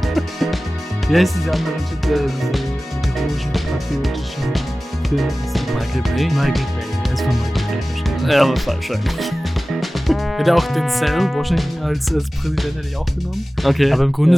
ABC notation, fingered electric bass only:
X:1
M:4/4
L:1/16
Q:1/4=120
K:Elyd
V:1 name="Fingered electric bass" clef=bass
E,,2 z E, z E,, z G,, F,,2 E,,2 E, z E,, A,,, | B,,,2 z B,, z B,,, z C,, B,,,2 A,,,2 D,,2 A,,,2 | B,,,2 z B,, z B,,, z D,, C,,2 B,,,2 B,, z B,,, D,, | E,,2 z E, z E,, z F,, E,,2 D,,2 G,,2 D,,2 |
E,,2 z E, z E,, z G,, E, z E, E,, z E, z =C,, | C,,2 z C, z C, z B,, z C, z C,, C, z C,, =C,, | C,,2 C,,2 B,,,2 C,,2 C,,2 B,,,2 D,,2 A,,,2 |]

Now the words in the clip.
Wie heißt dieser andere Typ, der diese heroischen, patriotischen Filme inszeniert? Michael Bay? Michael Bay. Er ist von Michael Bay wahrscheinlich. Ja, wahrscheinlich. Hätte auch den Cell, Washington, als, als Präsident hätte ich auch genommen. Okay. Aber im Grunde ja.